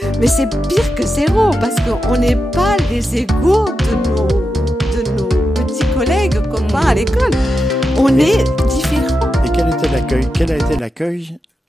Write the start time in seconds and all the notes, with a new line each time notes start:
Already playing: A#3 D4 G4 D5
0.01 G1, closed hi-hat
0.14 closed hi-hat
0.26 E5, kick, closed hi-hat
0.51 G1 D5, closed hi-hat
0.64 closed hi-hat
0.77 F1, kick, snare, closed hi-hat
1.02 F1, closed hi-hat
1.15 closed hi-hat
1.27 G1 A#3 D4 G4 G5, kick, closed hi-hat
1.52 A#3 D4 A4 F5, closed hi-hat
1.65 closed hi-hat
1.77 G1 E5, kick, snare, closed hi-hat
2.03 G1 A#3 D4 G4, closed hi-hat
2.15 closed hi-hat
2.28 D5, kick, closed hi-hat
2.53 G1 D5, closed hi-hat
2.66 closed hi-hat
2.78 F1, kick, snare, closed hi-hat
3.04 C2, closed hi-hat
3.16 closed hi-hat
3.29 D2 A3 D4 F#4, kick, closed hi-hat
3.54 closed hi-hat
3.67 A3 D4 F#4, closed hi-hat
3.79 D2 C5, kick, snare, closed hi-hat
3.92 F#3 D4 F#4
4.04 D2, closed hi-hat
4.17 closed hi-hat
4.30 A#4, kick, closed hi-hat
4.55 D2, closed hi-hat
4.67 closed hi-hat
4.80 C2, kick, snare, closed hi-hat
5.05 C2, closed hi-hat
5.18 closed hi-hat
5.31 D2 A3 D4 F#4 A4, kick, closed hi-hat
5.56 A3 D4 A4 C5, closed hi-hat
5.68 closed hi-hat
5.81 D2, kick, snare, closed hi-hat
6.06 D2 A3 D4 F#4, closed hi-hat
6.19 closed hi-hat
6.31 D5, kick, closed hi-hat, high tom
6.44 high tom
6.57 D2 A4, closed hi-hat
6.69 closed hi-hat, mid tom
6.82 C2 A4, kick, closed hi-hat, mid tom
7.07 A#1, closed hi-hat, floor tom
7.20 closed hi-hat, floor tom
7.32 C2 C3 G3 C4 E4 G4 C5, kick, closed hi-hat, crash
7.45 closed hi-hat
7.57 closed hi-hat
7.70 C4 E4 G4, closed hi-hat
7.83 C2, snare, closed hi-hat
7.96 closed hi-hat
8.08 C2, closed hi-hat
8.21 closed hi-hat
8.33 C2 C5, closed hi-hat
8.46 closed hi-hat
8.58 C2 C4 E4 G4 C5, kick, closed hi-hat
8.71 closed hi-hat
8.84 C2 E5, snare, closed hi-hat
8.96 C4 E4 A#4, closed hi-hat
9.09 C2, closed hi-hat
9.21 C4 E4 G4, closed hi-hat
9.34 A#1 D3 A#3 D4 F4 A#4 F5, kick, closed hi-hat
9.46 closed hi-hat
9.59 closed hi-hat
9.71 D4 F4 A#4, closed hi-hat
9.84 A#1, snare, closed hi-hat
9.97 closed hi-hat
10.10 A#1, closed hi-hat
10.22 closed hi-hat
10.35 A#1, kick, closed hi-hat
10.47 closed hi-hat
10.60 A#1 D4 F4 A#4, kick, closed hi-hat
10.72 closed hi-hat